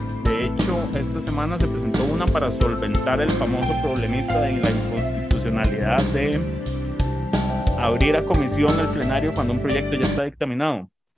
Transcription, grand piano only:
0.00 0.27 C5 medium
0.25 0.89 A4 medium
2.60 2.92 A4 medium
2.93 3.29 A4 medium
3.27 3.59 C5 medium
3.61 4.31 G5 loud
4.28 4.93 F5 loud
4.96 5.66 E5 medium
5.63 6.28 C5 medium
8.00 8.32 G4 medium
8.34 8.69 G4 medium
8.68 8.99 A4 medium
9.01 9.71 E5 loud
9.68 10.19 D5 medium

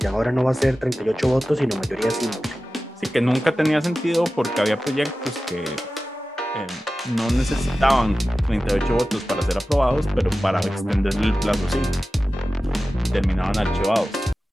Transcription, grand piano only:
2.02 2.14 D4 medium
2.02 2.14 F4 medium
2.02 2.14 G4 medium
2.02 2.14 A#4 medium
4.45 4.57 D4 medium
4.45 4.57 F4 medium
4.45 4.57 G4 medium
4.45 4.57 A#4 medium
6.38 6.57 D4 medium
6.38 6.57 F4 medium
6.38 6.57 G4 medium
6.38 6.57 A#4 medium
6.87 6.99 D4 medium
6.87 6.99 F4 medium
6.87 6.99 G4 medium
6.87 6.99 C5 loud
8.80 8.99 D4 medium
8.80 8.99 F4 medium
8.80 8.99 G4 medium
8.80 8.99 A#4 medium
9.29 9.42 D4 medium
9.29 9.41 F4 medium
9.29 9.42 G4 medium
9.29 9.42 C5 loud
11.23 11.42 D4 medium
11.23 11.42 F4 medium
11.23 11.42 G4 medium
11.23 11.42 A#4 medium
11.72 11.84 D4 loud
11.72 11.84 F4 medium
11.72 11.84 G4 medium
11.72 11.84 C5 loud
13.65 13.84 D4 medium
13.65 13.84 F4 medium
13.65 13.84 G4 medium
13.65 13.84 A#4 medium
14.14 14.26 D4 loud
14.14 14.26 F4 medium
14.14 14.26 G4 medium
14.14 14.26 C5 loud

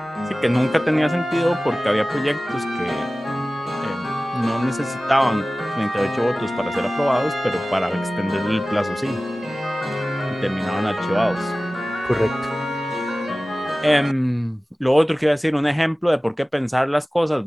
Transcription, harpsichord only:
0.00 0.11 D#3 soft
0.00 0.10 G#4 medium
0.15 0.50 G#2 soft
0.54 0.89 A#2 soft
0.54 1.10 C4 soft
0.54 1.10 D#4 soft
0.54 1.11 G#4 soft
0.92 1.28 C3 soft
1.31 1.67 C#3 soft
1.31 1.59 C4 soft
1.31 1.59 D#4 soft
1.31 1.60 G#4 soft
1.71 2.06 C3 soft
2.10 2.45 D#3 soft
2.10 2.38 G#3 soft
2.10 2.38 D#4 soft
2.49 2.84 A#2 soft
2.88 3.22 C3 soft
2.88 3.44 A#3 soft
2.88 3.44 C#4 soft
2.88 3.44 D#4 soft
3.27 3.62 C#3 soft
3.67 4.01 D#3 soft
3.67 4.22 A#3 soft
3.67 4.22 C#4 soft
3.67 4.23 D#4 soft
4.05 4.39 C#3 soft
4.42 4.77 A#2 soft
4.42 4.70 A#3 soft
4.42 4.71 C#4 soft
4.42 4.71 D#4 soft
4.82 5.16 C3 soft
5.21 5.55 C#3 soft
5.21 5.76 G#3 soft
5.21 5.77 C4 soft
5.21 5.77 D#4 soft
5.59 5.94 D#3 soft
5.98 6.32 C3 soft
5.98 6.25 G#3 soft
5.98 6.25 C4 soft
5.98 6.26 D#4 soft
6.36 6.71 A#2 soft
6.75 7.09 A#3 soft
6.75 7.03 C#4 soft
6.75 7.03 F4 soft
7.13 7.48 C3 soft
7.52 7.86 G#2 soft
7.52 8.07 G#3 soft
7.52 8.07 C4 soft
7.52 8.08 D#4 soft
7.91 8.25 F2 soft
8.29 8.63 D#2 soft
8.29 8.84 G#3 soft
8.29 8.84 C4 soft
8.29 8.85 D#4 soft
8.67 9.02 G2 soft
9.05 9.40 A#2 soft
9.05 9.33 G#3 soft
9.05 9.33 C4 soft
9.05 9.33 D#4 soft
9.44 9.78 D#3 soft
9.83 10.17 C#3 soft
9.83 10.38 G#3 soft
9.83 10.38 C4 soft
9.83 10.38 D#4 soft
10.21 10.55 C3 soft
10.59 10.94 G#2 soft
10.59 10.87 G#3 soft
10.59 10.87 C4 soft
10.59 10.88 D#4 soft
10.97 11.32 F2 soft
11.36 11.71 F3 medium
11.36 11.64 G#3 soft
11.36 11.64 C#4 soft
11.74 12.09 A#2 medium
12.13 12.48 C3 medium
12.13 12.69 A#3 soft
12.13 12.69 C#4 soft
12.51 12.86 C#3 soft
12.91 13.25 A#2 soft
12.91 13.19 A#3 soft
12.91 13.19 C#4 soft
13.29 13.64 F#2 soft
13.68 14.02 D#2 soft
13.68 13.96 A#3 soft
13.68 13.96 D#4 soft
14.06 14.12 F2 medium

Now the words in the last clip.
Sí, que nunca tenía sentido porque había proyectos que eh, no necesitaban 38 votos para ser aprobados, pero para extender el plazo sí. Y terminaban archivados. Correcto. Um, lo otro que iba a decir, un ejemplo de por qué pensar las cosas